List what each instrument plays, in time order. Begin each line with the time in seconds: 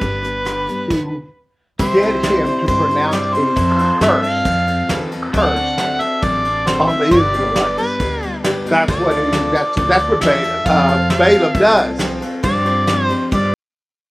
Already playing: harmonica B4
0.01 upright bass G1, steel-string acoustic guitar G2 D3 G3 B3 D4 G4, kick, closed hi-hat
0.23 steel-string acoustic guitar G3 B3 D4 G4, closed hi-hat
0.45 steel-string acoustic guitar G2 D3 G3 B3 D4 G4, cross-stick, closed hi-hat
0.67 steel-string acoustic guitar G3 B3 D4 G4, closed hi-hat
0.90 kick, crash
1.79 upright bass C2, steel-string acoustic guitar C3 G3 C4 E4 G4, pedal steel guitar E4 G4 C5, harmonica C5, kick, crash
2.01 steel-string acoustic guitar C4 E4 G4, upright piano E4 G4 C5, ride
2.23 steel-string acoustic guitar C3 G3 C4 E4 G4, upright piano E4 G4 D5, snare, ride
2.45 steel-string acoustic guitar C4 E4 G4, ride
2.66 upright bass G2, steel-string acoustic guitar G3 C4 E4 G4, harmonica C5, kick, ride
2.89 steel-string acoustic guitar C4 E4 G4, ride
3.07 upright piano E4, harmonica C#5
3.11 steel-string acoustic guitar C3 G3 C4 E4 G4, upright piano G4 C5, harmonica D5, snare, ride
3.33 steel-string acoustic guitar C4 E4 G4, harmonica C5, ride
3.56 upright bass F2, steel-string acoustic guitar F3 C4 F4 A4, pedal steel guitar C4 E4 A4, kick, ride
3.76 pedal steel guitar F4, upright piano F4 A4, steel-string acoustic guitar F4 A4, ride
3.80 steel-string acoustic guitar C4, upright piano C5
4.00 upright bass G2, steel-string acoustic guitar F3 C4 F4 A4, upright piano F4 A4 C5, harmonica E5, snare, ride
4.22 steel-string acoustic guitar C4 F4 A4, harmonica F5, ride
4.45 upright bass F2, steel-string acoustic guitar F3 C4 F4 A4, kick, ride
4.67 steel-string acoustic guitar C4 F4 A4, ride
4.88 upright bass E2, steel-string acoustic guitar F3 C4 F4 A4, upright piano F4 A4 B4, snare, ride
5.12 steel-string acoustic guitar C4 F4 A4, ride
5.33 upright bass D2, steel-string acoustic guitar D3 F#3 C4 D4 A4, pedal steel guitar F#4 A4 D5, harmonica F#5, kick, ride
5.56 steel-string acoustic guitar C4 D4 A4, upright piano F#4 C5 D5, ride
5.78 steel-string acoustic guitar D3 F#3 C4 D4 A4, upright piano F#4 C5 E5, snare, ride
6.00 steel-string acoustic guitar C4 D4 A4, harmonica E5, ride
6.22 upright bass A1, steel-string acoustic guitar F#3 C4 D4 A4, harmonica D5, kick, ride
6.45 steel-string acoustic guitar C4 D4 A4, ride
6.66 steel-string acoustic guitar D3 F#3 C4 D4 A4, upright piano F#4 C5 D5, harmonica C5, snare, ride
6.89 steel-string acoustic guitar C4 D4 A4, harmonica E5, ride
7.11 upright bass G1, steel-string acoustic guitar G2 D3 G3 B3 D4 G4, pedal steel guitar F#4 B4 D5, harmonica D5, kick, ride
7.32 steel-string acoustic guitar G3 B3 D4 G4, upright piano G4 B4 D5, pedal steel guitar G4, ride
7.54 steel-string acoustic guitar G2 D3 G3 B3 D4 G4, upright piano G4 B4 D5, snare, ride
7.77 steel-string acoustic guitar G3 B3 D4 G4, harmonica B4, ride
8.00 upright bass D2, steel-string acoustic guitar G3 B3 D4 G4, kick, ride
8.21 steel-string acoustic guitar G3 B3 D4 G4, harmonica A4, ride
8.43 steel-string acoustic guitar G2 D3 G3 B3 D4 G4, upright piano G4 B4 D5, snare, ride
8.66 steel-string acoustic guitar G3 B3 D4 G4, ride
8.88 upright bass D2, steel-string acoustic guitar D3 F3 D4 F4 A4, pedal steel guitar G4 A4 D5, harmonica D5, kick, ride
9.10 steel-string acoustic guitar D4 F4 A4, upright piano F4 A4 D5, ride
9.14 pedal steel guitar F4
9.32 steel-string acoustic guitar D3 F3 D4 F4 A4, upright piano F4 A4 D5, snare, ride
9.55 steel-string acoustic guitar D4 F4 A4, ride
9.77 upright bass D2, steel-string acoustic guitar F3 D4 F4 A4, harmonica D5, kick, ride
9.99 steel-string acoustic guitar D4 F4 A4, ride
10.20 upright bass E2, steel-string acoustic guitar D3 F3 D4 F4 A4, upright piano F4 A4 D5, harmonica E5, snare, ride
10.43 steel-string acoustic guitar D4 F4 A4, ride
10.66 upright bass F2, steel-string acoustic guitar F3 C4 F4 A4, pedal steel guitar F4 A4 D5, harmonica F5, kick, ride
10.87 upright piano F4 A4 C5, steel-string acoustic guitar F4 A4, ride
10.92 steel-string acoustic guitar C4, pedal steel guitar C5
11.09 steel-string acoustic guitar F3 C4 F4 A4, upright piano F4 A4 C5, harmonica F5, snare, ride
11.32 steel-string acoustic guitar F4 A4, ride
11.36 steel-string acoustic guitar C4
11.54 upright bass C2, steel-string acoustic guitar F3 C4 F4 A4, harmonica E5, kick, ride
11.77 steel-string acoustic guitar C4 F4 A4, upright piano A5, ride
11.98 steel-string acoustic guitar F3 C4 F4 A4, upright piano F4 A4 C5 G5, snare, ride
12.21 steel-string acoustic guitar C4 F4 A4, upright piano F5, ride
12.43 steel-string acoustic guitar G2 D3 F3 C4 D4 G4, upright bass G2, pedal steel guitar F4 C5, harmonica D5, kick, ride
12.65 steel-string acoustic guitar F3 C4 D4 G4, upright piano F4 G4 C5, ride
12.69 pedal steel guitar G4 D5
12.87 steel-string acoustic guitar G2 D3 F3 C4 D4 G4, upright piano F4 G4 C5, snare, ride
13.04 harmonica C5
13.09 steel-string acoustic guitar F3 C4 D4 G4, ride
13.31 upright bass G2, steel-string acoustic guitar F3 B3 F4 G4, pedal steel guitar G4 C5 D5, harmonica D5, kick, ride